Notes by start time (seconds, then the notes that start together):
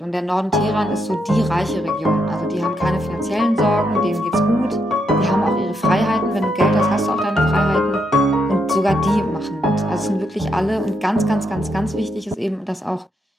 0.53 G#1 G#2 G#4 G#5
0.90 G#3 C4 D#4
1.10 A#4 A#5
1.29 D#1 D#2 C5 C6
1.68 G#3 C4 D#4
1.88 C#5 C#6
2.05 G#1 G#2 C5 C6
2.43 G#3 C4 D#4
2.63 C#5 C#6
2.80 D#1 D#2 C5 C6
3.18 G#3 C4 D#4
3.39 C#5 C#6
3.58 G#1 G#2 B4 B5
3.77 B4 B5
3.95 G#3 B3 F4 C#5 C#6
4.33 G#1 G#2 D5 D6
4.71 G#3 B3 F4
4.91 C#5 C#6
5.08 G#1 G#2 B4 B5
5.28 A#4 A#5
5.46 G#3 B3 F4 B4 B5
5.83 G#1 G#2 C#5 C#6
6.22 G#3 B3 F4
6.42 B4 B5
6.60 G#1 G#2 C5 C6
6.80 C#5 C#6
6.98 G#3 D#4 G#4
7.19 D#5 D#6
7.37 D#1 D#2 F5 F6
7.56 D#5 D#6
7.74 G#3 D#4 G#4 C5 C6
7.94 D#5 D#6
8.12 C#2 C#3 C#5 C#6
8.33 A#4 A#5
8.50 G#3 C#4 F4 C5 C6
8.69 C#5 C#6
8.88 D#1 D#2
9.07 A#4 A#5
9.27 G3 C#4 D#4
9.63 G#1 G#2 G#4 G#5
10.02 G#3 C4 D#4
10.39 D#1 D#2
10.78 G#3 C4 D#4
11.16 G#1 G#2
11.55 D#1 D#2
11.93 G#3 C4 D#4
12.31 G#1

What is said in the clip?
Und der Norden Teheran ist so die reiche Region. Also die haben keine finanziellen Sorgen, denen geht's gut. Die haben auch ihre Freiheiten. Wenn du Geld hast, hast du auch deine Freiheiten. Und sogar die machen mit. Also es sind wirklich alle. Und ganz, ganz, ganz, ganz wichtig ist eben, dass auch